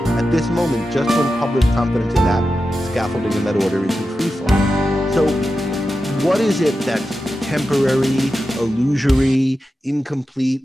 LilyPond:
<<
  \new Staff \with { instrumentName = "Grand piano" } { \time 4/4 \key f \mixolydian \tempo 4 = 49 <bes' bes''>8 r8 <d'' d'''>4 <a' a''>4. r8 | <b d' g'>1 | }
  \new Staff \with { instrumentName = "Grand piano" } { \time 4/4 \key f \mixolydian <f bes d'>4. r8 <f a c'>8 r4. | g,1 | }
  \new Staff \with { instrumentName = "Analog synth pad" } { \time 4/4 \key f \mixolydian << { f'1 | <b d' g'>1 | } \\ { <bes d'>2 <a c'>2 | r1 | } >> }
  \new Staff \with { instrumentName = "Steel-string acoustic guitar" } { \time 4/4 \key f \mixolydian bes,8 bes8 d'8 bes'8 f8 f'8 c'8 a'8 | <g, d g b d' g'>1 | }
  \new Staff \with { instrumentName = "Cello section" } { \clef bass \time 4/4 \key f \mixolydian <bes, bes>2 <a, a>2 | <d, b, g>1 | }
  \new Staff \with { instrumentName = "Fingered electric bass" } { \clef bass \time 4/4 \key f \mixolydian bes,,4. bes,,8 f,,2 | g,,1 | }
  \new DrumStaff \with { instrumentName = "Drums" } \drummode { \time 4/4 <hho hhp>8 <hho hhp>8 <hho hhp sn>8 <hho hhp bd>8 <hho hhp bd>8 <hho hhp>16 sn16 sn16 sn16 sn16 sn16 | <cymc bd>8 sn32 sn32 sn32 sn32 sn32 sn32 sn32 sn32 sn32 sn32 sn32 sn32 sn32 sn32 sn32 sn32 sn32 sn32 sn32 sn32 sn32 sn32 sn8 <cymc bd>16 | }
>>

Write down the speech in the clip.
at this moment, just when public confidence in that scaffolding and that order is in free fall? Why so would he indeed? What is it that's temporary, illusory, incomplete?